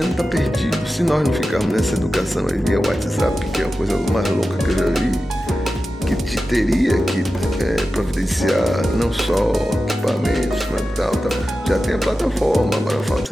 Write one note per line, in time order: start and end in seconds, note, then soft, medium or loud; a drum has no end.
0.00 0.27 B1 medium
0.00 0.34 G#3 medium
0.00 0.36 B3 medium
0.00 0.37 D#4 medium
0.00 0.38 F#4 medium
0.00 0.39 B4 loud
0.00 0.20 F#5 loud
0.00 snare loud
0.00 closed hi-hat medium
0.11 kick medium
0.11 snare soft
0.11 high bongo medium
0.18 0.35 F5 loud
0.18 closed hi-hat loud
0.34 1.16 G#1 loud
0.34 1.21 G#3 medium
0.34 1.23 B3 medium
0.34 1.23 D#4 medium
0.34 1.24 F#4 medium
0.34 0.55 D#5 loud
0.34 kick loud
0.34 closed hi-hat medium
0.39 1.25 B4 loud
0.46 high bongo medium
0.54 0.72 C#5 loud
0.54 kick medium
0.54 closed hi-hat medium
0.71 1.08 D#5 loud
0.71 snare loud
0.71 closed hi-hat medium
0.71 high bongo medium
0.90 snare soft
0.90 closed hi-hat loud
1.07 1.74 B4 medium
1.07 closed hi-hat medium
1.07 high bongo medium
1.23 1.77 G#2 medium
1.23 1.74 G#3 medium
1.23 1.75 B3 medium
1.23 1.76 D#4 medium
1.23 1.77 F#4 medium
1.23 kick loud
1.23 closed hi-hat medium
1.28 1.78 B4 loud
1.35 high bongo medium
1.43 snare loud
1.43 closed hi-hat medium
1.61 snare medium
1.61 closed hi-hat loud
1.70 high bongo medium
1.76 2.68 G#1 loud
1.76 2.63 G#3 medium
1.76 2.64 B3 medium
1.76 2.65 D#4 medium
1.76 2.65 F#4 medium
1.76 kick loud
1.76 closed hi-hat medium
1.81 2.66 B4 medium
1.88 snare soft
1.96 kick medium
1.96 closed hi-hat loud
1.96 high bongo soft
2.14 snare loud
2.14 closed hi-hat medium
2.31 closed hi-hat loud
2.31 high bongo medium
2.49 closed hi-hat medium
2.59 high bongo soft
2.64 3.18 G#2 loud
2.64 3.15 G#3 loud
2.64 3.17 B3 medium
2.64 3.18 D#4 medium
2.64 3.18 F#4 medium
2.64 kick loud
2.64 closed hi-hat medium
2.69 3.19 B4 loud
2.84 snare loud
2.84 closed hi-hat medium
2.94 kick medium
2.94 snare soft
2.94 high bongo medium
3.02 closed hi-hat medium
3.17 3.98 F#1 loud
3.17 4.03 G#3 medium
3.17 4.05 C#4 medium
3.17 4.06 D#4 medium
3.17 4.06 F#4 medium
3.17 3.52 G#5 loud
3.17 kick loud
3.17 closed hi-hat medium
3.17 ride medium
3.22 4.07 A#4 loud
3.29 high bongo soft
3.37 kick medium
3.37 closed hi-hat loud
3.37 ride medium
3.53 3.87 F#5 medium
3.53 snare loud
3.53 closed hi-hat medium
3.53 ride medium
3.65 high bongo medium
3.72 snare soft
3.72 closed hi-hat loud
3.72 ride medium
3.88 4.26 F5 loud
3.88 closed hi-hat medium
3.88 ride medium
3.88 high bongo medium
4.05 4.59 F#2 medium
4.05 4.56 G#3 loud
4.05 4.58 C#4 medium
4.05 4.59 D#4 medium
4.05 4.59 F#4 medium
4.05 kick loud
4.05 closed hi-hat loud
4.05 ride medium
4.10 4.60 A#4 loud
4.24 4.61 D#5 medium
4.24 snare loud
4.24 closed hi-hat medium
4.24 ride medium
4.24 high bongo medium
4.43 snare medium
4.43 closed hi-hat loud
4.43 ride medium
4.52 high bongo medium
4.58 5.39 F#1 loud
4.58 5.45 G#3 medium
4.58 5.46 C#4 medium
4.58 5.47 D#4 medium
4.58 5.47 F#4 medium
4.58 4.78 C#5 medium
4.58 kick loud
4.58 closed hi-hat medium
4.58 ride medium
4.63 5.48 A#4 loud
4.70 snare soft
4.77 4.96 D#5 medium
4.77 closed hi-hat loud
4.77 ride medium
4.87 high bongo medium
4.95 5.32 F#5 loud
4.95 snare loud
4.95 closed hi-hat medium
4.95 ride medium
5.13 closed hi-hat loud
5.13 ride medium
5.13 high bongo soft
5.30 5.67 G#5 loud
5.30 closed hi-hat medium
5.30 ride medium
5.46 5.92 A#1 medium
5.46 5.98 G#3 medium
5.46 5.99 C#4 medium
5.46 6.00 D#4 medium
5.46 6.00 F#4 medium
5.46 kick loud
5.46 closed hi-hat medium
5.46 ride soft
5.46 high bongo medium
5.51 6.01 A#4 loud
5.65 6.68 A#5 loud
5.65 snare loud
5.65 closed hi-hat medium
5.65 ride medium
5.75 kick medium
5.75 snare soft
5.75 high bongo medium
5.84 closed hi-hat medium
5.84 ride medium
5.99 6.80 F#1 loud
5.99 6.86 G#3 medium
5.99 6.87 C#4 medium
5.99 6.88 D#4 medium
5.99 6.89 F#4 medium
5.99 kick loud
5.99 closed hi-hat medium
5.99 ride medium
6.04 6.89 A#4 medium
6.12 high bongo medium
6.19 kick medium
6.19 closed hi-hat medium
6.19 ride soft
6.37 snare loud
6.37 closed hi-hat medium
6.37 ride medium
6.37 high bongo medium
6.55 snare soft
6.55 closed hi-hat medium
6.55 ride medium
6.72 closed hi-hat medium
6.72 ride medium
6.72 high bongo medium
6.88 7.42 F#2 medium
6.88 7.39 G#3 loud
6.88 7.40 C#4 medium
6.88 7.41 D#4 medium
6.88 7.42 F#4 medium
6.88 kick loud
6.88 closed hi-hat medium
6.88 ride soft
6.92 7.42 A#4 loud
6.99 high bongo medium
7.08 snare loud
7.08 closed hi-hat medium
7.08 ride medium
7.25 snare medium
7.25 closed hi-hat medium
7.25 ride medium
7.35 high bongo medium
7.40 8.33 F#1 loud
7.40 8.28 G#3 medium
7.40 8.29 C#4 medium
7.40 8.29 D#4 medium
7.40 8.30 F#4 medium
7.40 kick loud
7.40 closed hi-hat medium
7.40 ride medium
7.45 8.30 A#4 loud
7.52 snare soft
7.61 kick medium
7.61 closed hi-hat medium
7.61 ride medium
7.61 high bongo medium
7.78 snare loud
7.78 closed hi-hat medium
7.78 ride medium
7.96 closed hi-hat medium
7.96 ride medium
7.96 high bongo medium
8.13 closed hi-hat medium
8.13 ride medium
8.23 high bongo medium
8.31 8.83 F#2 loud
8.31 kick loud
8.31 closed hi-hat medium
8.31 ride soft
8.39 8.55 G#3 medium
8.39 8.56 C#4 medium
8.39 8.56 D#4 medium
8.39 8.56 F#4 medium
8.39 8.57 C#5 loud
8.49 snare loud
8.49 closed hi-hat medium
8.49 ride medium
8.57 8.80 G#3 medium
8.57 8.82 C#4 medium
8.57 8.82 D#4 medium
8.57 8.83 F#4 medium
8.57 8.83 A#4 loud
8.57 kick medium
8.57 snare soft
8.57 high bongo medium
8.66 closed hi-hat medium
8.66 ride medium
8.82 9.63 G#1 loud
8.82 9.68 G#3 medium
8.82 9.69 B3 medium
8.82 9.70 D#4 medium
8.82 9.71 F#4 medium
8.82 9.20 A#4 medium
8.82 kick loud
8.82 closed hi-hat medium
8.82 ride medium
8.86 9.72 G#4 loud
8.93 high bongo medium
9.02 kick medium
9.02 closed hi-hat medium
9.02 ride medium
9.18 9.55 B4 medium
9.18 snare loud
9.18 closed hi-hat medium
9.18 ride medium
9.28 high bongo medium
9.37 snare soft
9.37 closed hi-hat medium
9.37 ride medium
9.54 9.87 D#5 loud
9.54 closed hi-hat medium
9.54 ride medium
9.54 high bongo medium
9.70 10.24 G#2 medium
9.70 10.21 G#3 loud
9.70 10.23 B3 medium
9.70 10.23 D#4 medium
9.70 10.24 F#4 medium
9.70 kick loud
9.70 closed hi-hat medium
9.70 ride medium
9.74 10.24 B4 loud
9.89 10.22 F#5 loud
9.89 snare loud
9.89 closed hi-hat medium
9.89 ride medium
9.89 high bongo medium
10.08 snare medium
10.08 closed hi-hat medium
10.08 ride medium
10.17 high bongo medium
10.23 11.04 G#1 loud
10.23 11.09 G#3 medium
10.23 11.11 B3 medium
10.23 11.12 D#4 medium
10.23 11.12 F#4 medium
10.23 10.50 F5 loud
10.23 kick loud
10.23 closed hi-hat medium
10.23 ride medium
10.28 11.13 B4 loud
10.35 snare soft
10.43 closed hi-hat medium
10.43 ride medium
10.51 10.76 D#5 loud
10.51 high bongo medium
10.61 snare loud
10.61 closed hi-hat medium
10.61 ride medium
10.77 11.32 C#5 loud
10.77 closed hi-hat loud
10.77 ride medium
10.77 high bongo medium
10.96 closed hi-hat medium
10.96 ride medium
11.11 11.57 B1 medium
11.11 11.63 G#3 loud
11.11 11.64 B3 medium
11.11 11.64 D#4 medium
11.11 11.65 F#4 medium
11.11 kick loud
11.11 closed hi-hat medium
11.11 ride medium
11.11 high bongo medium
11.16 11.66 B4 loud
11.30 11.35 B4 loud
11.30 snare loud
11.30 closed hi-hat medium
11.30 ride medium
11.40 kick medium
11.40 snare soft
11.40 high bongo medium
11.48 13.25 G#5 loud
11.48 closed hi-hat medium
11.48 ride medium
11.64 12.45 G#1 loud
11.64 12.51 G#3 medium
11.64 12.52 B3 medium
11.64 12.53 D#4 medium
11.64 12.54 F#4 medium
11.64 kick loud
11.64 closed hi-hat medium
11.64 ride medium
11.69 12.54 B4 medium
11.75 high bongo medium
11.84 kick medium
11.84 closed hi-hat medium
11.84 ride medium
12.01 snare loud
12.01 closed hi-hat medium
12.01 ride medium
12.01 high bongo soft
12.19 snare soft
12.19 closed hi-hat loud
12.19 ride medium
12.36 closed hi-hat medium
12.36 ride medium
12.36 high bongo medium
12.52 13.06 G#2 medium
12.52 13.04 G#3 loud
12.52 13.05 B3 medium
12.52 13.06 D#4 medium
12.52 13.06 F#4 medium
12.52 kick loud
12.52 closed hi-hat loud
12.52 ride medium
12.57 13.07 B4 loud
12.63 high bongo medium
12.72 snare loud
12.72 closed hi-hat medium
12.72 ride medium
12.90 snare medium
12.90 closed hi-hat loud
12.90 ride medium
13.00 high bongo medium
13.05 13.25 G#1 loud
13.05 13.25 G#3 medium
13.05 13.25 B3 medium
13.05 13.25 D#4 medium
13.05 13.25 F#4 medium
13.05 kick loud
13.05 closed hi-hat medium
13.05 ride medium
13.10 13.25 B4 loud
13.17 snare soft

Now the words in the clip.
ano está perdido. Se nós não ficarmos nessa educação aí via WhatsApp, que é a coisa mais louca que eu já vi, que te teria que é, providenciar não só equipamentos, tal, tal. Já tem a plataforma, agora falta os